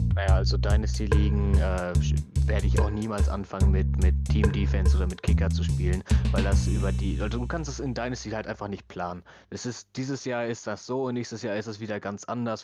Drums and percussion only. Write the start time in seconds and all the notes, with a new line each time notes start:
0.11 floor tom
0.28 kick, closed hi-hat
0.70 kick, closed hi-hat
0.94 closed hi-hat
1.12 kick, cross-stick, closed hi-hat
1.53 kick, open hi-hat
1.78 closed hi-hat
1.95 kick, closed hi-hat
2.17 closed hi-hat
2.36 kick, open hi-hat
2.59 closed hi-hat
2.77 kick, cross-stick, closed hi-hat
3.02 closed hi-hat
3.18 kick, open hi-hat
3.60 kick, closed hi-hat
4.02 kick, closed hi-hat
4.26 closed hi-hat
4.44 kick, cross-stick, closed hi-hat
4.86 kick, open hi-hat
5.10 closed hi-hat
5.28 kick, closed hi-hat
5.51 closed hi-hat
5.69 kick, open hi-hat
5.93 closed hi-hat
6.10 kick, snare, closed hi-hat
6.25 snare
6.36 snare, closed hi-hat
6.52 kick, crash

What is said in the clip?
Naja, also Dynasty-Ligen äh, werde ich auch niemals anfangen mit, mit Team-Defense oder mit Kicker zu spielen, weil das über die, also du kannst es in Dynasty halt einfach nicht planen. Es ist, dieses Jahr ist das so und nächstes Jahr ist es wieder ganz anders,